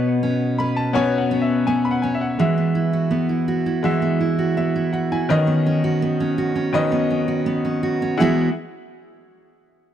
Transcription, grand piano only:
Already playing: B3 C#4 F#4 C#5
0.58 B5
0.77 A5
0.93 B3 C#4 F#4 C#5 G#5
1.18 F#5
1.42 E5
1.67 G#5
1.85 B5
1.91 F#5
2.02 G#5
2.15 E5
2.21 F#5
2.39 G#3 F#4 E5
3.83 G#3 F#4 E5
4.57 E5
4.93 F#5
5.12 G#5
5.29 D#3 C#4 B4 D#5
6.73 D#3 C#4 B4 D#5
8.17 E4 G#4 F#5

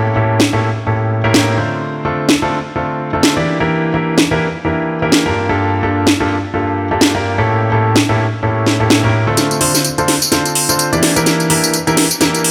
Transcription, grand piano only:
Already playing: A2 A#3 C#4 E4 G4 A4
0.16 A2 A#3 C#4 E4 G4 A4
0.53 A2 A#3 C#4 E4 G4 A4
0.87 A2 A#3 C#4 E4 G4 A4
1.24 A2 A#3 C#4 E4 G4 A#4
1.34 A2 A#3 C#4 E4 G4 A#4
1.58 D3 A3 C4 D4 F4 C5
2.05 D3 A3 C4 D4 F4 A4
2.42 D3 A3 C4 D4 F4 A4
2.76 D3 A3 C4 D4 F4 A4
3.13 D3 A3 C4 D4 F4 A4
3.37 E3 A#3 D4 E4 G4 D5
3.60 E3 A#3 D4 E4 G4 A#4
3.94 E3 A#3 D4 E4 G4 A#4
4.31 E3 A#3 D4 E4 G4 A#4
4.65 E3 A#3 D4 E4 G4 A#4
5.02 E3 A#3 D4 E4 G4 A#4
5.26 G2 A#3 D4 F4 G4 A#4
5.49 G2 A#3 D4 F4 G4 A4
5.83 G2 A#3 D4 F4 G4 A4
6.20 G2 A#3 D4 F4 G4 A4
6.54 G2 A#3 D4 F4 G4 A4
6.91 G2 A#3 D4 F4 G4 A4
7.15 G2 A#3 D4 F4 G4 A#4
7.38 A2 A#3 C#4 E4 G4 A4
7.72 A2 A#3 C#4 E4 G4 A4
8.09 A2 A#3 C#4 E4 G4 A4
8.43 A2 A#3 C#4 E4 G4 A4
8.80 A2 A#3 C#4 E4 G4 A4
9.04 A2 A#3 C#4 E4 G4 A#4
9.27 D3 A3 C4 D4 F4 A4
9.61 D3 C4 D4 F4 A4 C5
9.98 D3 C4 D4 F4 A4 C5
10.32 D3 C4 D4 F4 A4 C5
10.69 D3 C4 D4 F4 A4 C5
10.93 E3 A#3 D4 E4 G4 D5
11.16 E3 A#3 D4 E4 G4 A#4
11.50 E3 A#3 D4 E4 G4 A#4
11.87 E3 A#3 D4 E4 G4 A#4
12.21 E3 A#3 D4 E4 G4 A#4

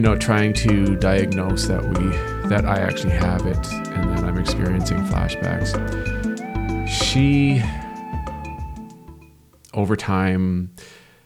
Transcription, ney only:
0.06 D5
0.69 C5
1.32 B4
1.96 A4
2.59 C5
3.53 E5
4.80 E5 F#5
5.11 E5
5.16 D5
5.74 B4
6.38 G5
7.32 F#5
7.63 A5 B5

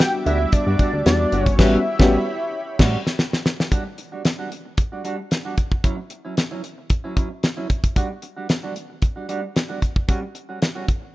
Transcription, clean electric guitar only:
0.14 muted clean electric guitar stroke
0.26 G3 D4 F#4
0.40 muted clean electric guitar stroke
0.53 muted clean electric guitar stroke
0.67 G3 D4 F#4
0.79 G3 D4 F#4
0.94 muted clean electric guitar stroke
1.20 muted clean electric guitar stroke
1.32 G3 D4 F#4
1.47 muted clean electric guitar stroke
1.59 G3 C#4 F#4
1.99 G3 C#4 G4
2.79 G3 C#4 F#4
3.71 G3 D4 F#4
3.85 muted clean electric guitar stroke
3.98 muted clean electric guitar stroke
4.12 G3 D4 F#4
4.39 G3 D4 F#4
4.51 muted clean electric guitar stroke
4.65 muted clean electric guitar stroke
4.78 muted clean electric guitar stroke
4.92 G3 D4 F#4
5.04 G3 D4 F#4
5.18 muted clean electric guitar stroke
5.31 muted clean electric guitar stroke
5.45 G3 D4 F#4
5.57 muted clean electric guitar stroke
5.72 muted clean electric guitar stroke
5.84 F#3 C#4 E4
5.98 muted clean electric guitar stroke
6.11 muted clean electric guitar stroke
6.25 F#3 C#4 E4
6.51 F#3 C#4 E4
6.64 muted clean electric guitar stroke
6.78 muted clean electric guitar stroke
6.90 muted clean electric guitar stroke
7.04 F#3 C#4 E4
7.17 F#3 C#4 E4
7.31 muted clean electric guitar stroke
7.43 muted clean electric guitar stroke
7.57 F#3 C#4 E4
7.70 muted clean electric guitar stroke
7.84 muted clean electric guitar stroke
7.96 G3 D4 F#4
8.10 muted clean electric guitar stroke
8.23 muted clean electric guitar stroke
8.37 G3 D4 F#4
8.63 G3 D4 F#4
8.76 muted clean electric guitar stroke
8.90 muted clean electric guitar stroke
9.02 muted clean electric guitar stroke
9.16 G3 D4 F#4
9.29 G3 D4 F#4
9.43 muted clean electric guitar stroke
9.55 muted clean electric guitar stroke
9.69 G3 D4 F#4
9.96 muted clean electric guitar stroke
10.08 G3 C#4 F#4
10.22 muted clean electric guitar stroke
10.35 muted clean electric guitar stroke
10.49 G3 C#4 F#4
10.61 muted clean electric guitar stroke
10.75 G3 C#4 F#4
10.88 muted clean electric guitar stroke
11.02 muted clean electric guitar stroke

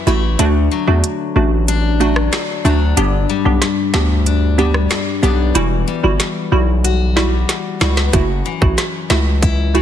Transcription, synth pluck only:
0.07 A3 E4 F#4
0.39 A3 D4 F#4
0.87 A3 D4 F#4
1.36 A3 D4 F#4
2.00 A3 D4 F#4
2.65 A3 D4 F#4
2.97 B3 D4 G4
3.45 B3 D4 G4
3.94 B3 D4 G4
4.58 B3 D4 G4
5.23 B3 D4 G4
5.55 G3 E4 F#4
6.03 G3 E4 F#4
6.52 G3 E4 F#4
7.16 G3 E4 F#4
7.81 G3 E4 F#4
8.13 A3 E4 F#4
8.61 A3 E4 F#4
9.10 A3 E4 F#4
9.74 A3 E4 F#4

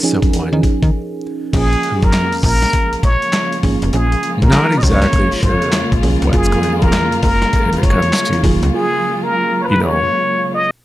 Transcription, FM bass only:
0.53 D#3
0.83 D#3
1.54 A#1
2.03 G#1
2.43 A#1
2.92 A#1
3.03 A#1
3.63 G#1
3.82 F1
3.93 A#1
4.42 C#2
4.83 C#2
5.32 G#1
5.43 G#1
5.92 A#1
6.03 B1
6.22 C#2
6.33 F#1
6.83 F1
7.23 F#1
7.72 F#1
7.83 F#1
8.44 F1
8.63 C#2

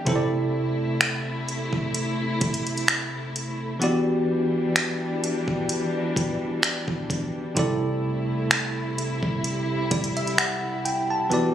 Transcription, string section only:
0.07 C3 A3 E4
3.81 E3 G3 D4
7.56 C3 A3 E4
9.44 G3
11.31 E3 G3 D4

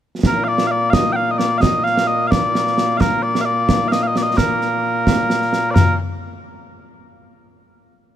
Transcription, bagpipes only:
0.27 A#2 A#3 A#4
0.44 D5 F5
0.67 F5
0.71 D5
0.90 D#5 F5
1.13 F5 G5
1.31 D#5
1.38 D5
1.58 D#5 F5
1.84 F5
2.07 D#5
2.27 D5 F5
2.97 A#4 F5
3.23 D5
3.41 F5
3.45 D5
3.88 F5
3.92 D#5
4.03 F5
4.07 D#5
4.17 D5
4.22 D#5
4.37 A#4
5.71 A#4 D5

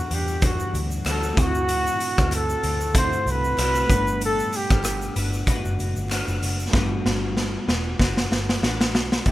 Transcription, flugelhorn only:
Already playing: F#4
0.14 G4
0.45 F#4
1.09 A4
1.40 F#4
2.35 A4
2.98 C5
3.31 B4
4.25 A4
4.56 G4
9.28 G4

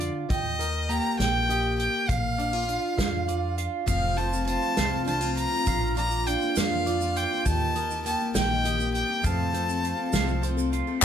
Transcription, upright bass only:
0.30 D#2
1.19 A#1
2.09 A#1
2.98 F2
3.88 F1
4.78 C2
5.67 A#1
6.57 F2
7.46 D#2
8.35 A#1
9.24 F2
10.13 C2

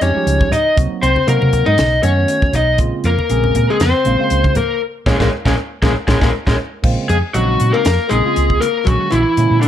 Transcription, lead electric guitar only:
0.02 C#5
0.53 D#5
1.03 C5
1.29 A#4
1.66 D#5
2.03 C#5
2.56 D#5
3.07 A#4
3.70 G#4
3.82 C5
4.57 A#4
5.07 G#4 A#4 C#5
5.21 G#4 A#4 C#5
5.46 G#4 A#4 C#5
5.83 G#4 A#4 C#5
6.08 G#4 A#4 C#5
6.22 G#4 A#4 C#5
6.47 G#4 A#4 C#5
7.10 G#4
7.34 F#4
7.73 A#4
8.10 G#4
8.60 A#4
8.87 F#4
9.12 E4
9.61 D4

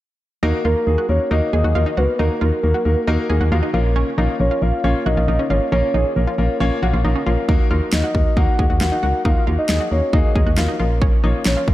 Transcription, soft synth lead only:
0.65 A#4
1.09 C#5
1.31 D#5
1.53 D#5
1.97 B4
2.19 A#4
2.41 A#4
4.40 C#5
4.62 F5
5.06 D#5
5.50 C#5
5.72 C#5
7.93 D#5
8.37 F#5
8.81 F#5
9.25 F5
9.58 D#5
9.92 C#5
10.14 D#5
10.58 F5
11.46 C#5
11.68 F5

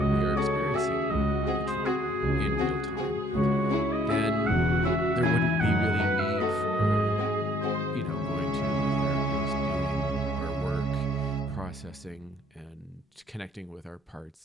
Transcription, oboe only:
0.00 D#5
0.37 C#5
0.75 E5
1.10 D#5
1.67 C5
1.86 G#4
3.35 C#5
3.92 D#5
4.10 E5
4.47 F#5
4.85 E5
5.23 G#5
5.60 F#5
6.19 E5
6.38 D#5
8.07 C#5

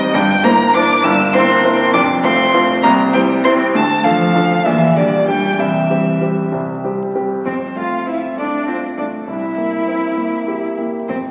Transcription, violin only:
Already playing: D#5
0.15 G5
0.44 A#5
0.74 D6
1.04 E6
1.33 C6
1.93 D6
2.23 C6
2.83 A#5
3.13 G5
3.44 C6
3.75 A5
4.05 F5
4.65 E5
4.96 D5
5.28 G5
5.59 E5
7.46 C5
7.76 F5
8.07 E5
8.38 D5
8.68 C5
8.98 D5
9.28 E5
11.08 C5

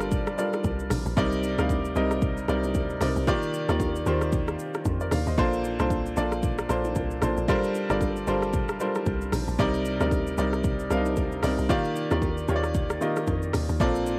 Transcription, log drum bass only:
Already playing: G1
0.64 C2
0.90 A#1
1.06 A#1
1.17 C2
1.58 D2
1.96 C2
2.49 C2
2.75 D2
3.01 C2
3.16 C2
3.69 D#2
4.06 D#2
4.85 F2
5.12 D#2
5.27 D#2
5.38 A#1
5.80 C2
6.17 A#1
6.70 A#1
6.96 C2
7.22 A#1
7.37 A#1
7.90 G1
8.27 G1
9.06 C2
9.33 A#1
9.48 A#1
9.59 C2
10.01 D2
10.38 C2
10.91 C2
11.17 D2
11.43 C2
11.59 C2
12.11 D#2
12.49 D#2
13.27 F2
13.54 D#2
13.69 D#2
13.80 A#1

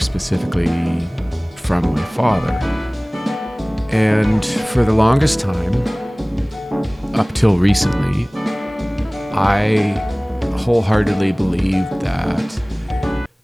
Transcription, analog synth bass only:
0.01 E1
0.54 G#1
0.99 B1
1.18 B1
1.32 E2
1.64 E2
1.84 E2
2.30 E1
2.49 C2
2.61 B1
3.46 A1
3.59 A1
4.11 F#1
4.25 F#1
4.75 B1
4.90 C#2
5.09 C2
5.54 B1
6.20 A1
6.72 F#1
6.85 F#1
7.50 A1
7.69 C2
7.82 B1
8.67 A1
8.80 A1
9.32 F#1
9.45 F#1
9.97 B1
10.10 C#2
10.29 C2
10.42 B1
10.94 A1
11.40 A1
11.93 F#1
12.06 F#1
12.71 A1
12.91 C2
13.03 B1

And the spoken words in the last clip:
specifically from my father. And for the longest time, up till recently, I wholeheartedly believed that